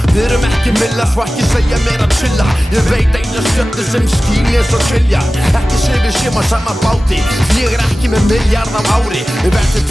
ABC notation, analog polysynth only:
X:1
M:4/4
L:1/16
Q:"Swing 16ths" 1/4=122
K:Amix
V:1 name="Analog polysynth"
[B,CEG]3 [B,CEG] z2 [A,CDF]3 [A,CDF]4 [A,CDF] z2 | [G,B,DF]3 [G,B,DF] z2 [A,B,DF]3 [A,B,DF]4 [A,B,DF] z2 | [B,CEG]3 [B,CEG] z2 [A,CDF]3 [A,CDF]2 [A,CDF] z [A,CDF]3 | [G,B,DF]3 [G,B,DF] z2 [A,B,DF]3 [A,B,DF]4 [A,B,DF] z2 |
[B,CEG]3 [B,CEG] z2 [A,CDF]3 [A,CDF]4 [A,CDF] z2 |]